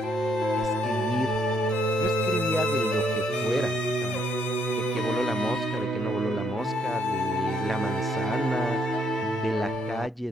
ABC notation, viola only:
X:1
M:4/4
L:1/8
Q:1/4=73
K:Ador
V:1 name="Viola"
F E F A3 A2 | F2 F2 ^D2 D2 | E8 |]